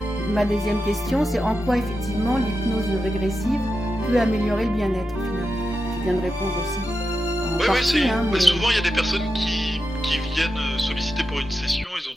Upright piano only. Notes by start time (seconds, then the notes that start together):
Already playing: A2
0.03 D5
0.18 F3
0.34 F4
0.47 D5
0.63 F4
0.78 G4
0.92 F4
1.06 F3
1.22 A3
1.38 F4
1.54 F3
1.69 A2
1.83 C5
1.98 A3
2.14 D#4
2.28 A4
2.43 D#4
2.58 F4
2.73 D#4
2.87 A3
3.01 G3
3.16 D#4
3.29 A3
3.44 A2
3.59 C5
3.73 D4
3.87 F4
4.02 D5
4.16 F4
4.31 G4
4.44 F4
4.59 D4
4.73 A3
4.86 F4
5.01 D4
5.15 G2
5.27 A#4
5.43 D4
5.56 F4
5.85 F4
6.01 G4
6.15 F4
6.28 D4
6.44 D3
6.57 F4
6.70 D4
6.86 A2
7.00 C5
7.13 D4
7.28 F4
7.42 D5
7.54 F4
7.70 G4
7.86 F4
8.01 D4
8.15 A3
8.31 F4
8.46 D4
8.61 A2
8.76 C5
8.91 D#4
9.05 G4
9.20 D#5
9.34 G4
9.51 A4
9.65 G4
9.81 D#4
9.95 A3
10.11 G4
10.26 D#4
10.41 A2
10.55 C5
10.71 D4
10.88 F4
11.03 D5
11.18 F4
11.34 G4
11.50 F4
11.65 D4